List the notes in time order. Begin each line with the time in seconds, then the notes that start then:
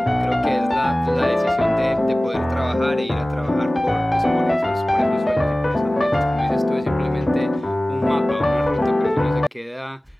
0.06 B1 F#5
0.32 F5
0.44 A3 B3 D4 G5
0.71 A5
0.84 E2 G#5
1.08 B4
1.20 F3 G#3 D4 E4 D5
1.47 F5
1.59 A1 A2 E5
1.97 G3 A3 C4
2.34 E1 E2
2.73 G3 A3 C4
3.10 D2
3.48 E3 F#3 B3 C4 D4
3.76 G5
3.87 A1 F#5
4.12 G5
4.24 E3 F#3 B3 C4 D4 F#5
4.49 E5
4.62 G2 F5
4.89 G5
4.98 F3 G3 A3 B3 E4
5.02 E5
5.27 D#5
5.37 D2 D5
5.64 B4
5.74 F3 G3 A3 B3 E4
5.96 C#5
6.00 D5
6.12 D2 D3 F5
6.39 G5
6.49 F3 G3 A3 B3 E4
6.86 D2 F#3
7.26 E3 F#3 B3 C4 D4
7.63 G2
8.02 F3 G3 A3 B3 E4
8.07 E5
8.29 C#5
8.40 D2 D3 D5
8.66 B4
8.78 F3 G3 A3 B3 E4
8.82 G4
9.04 A4
9.16 D2 D3 B4
9.43 D5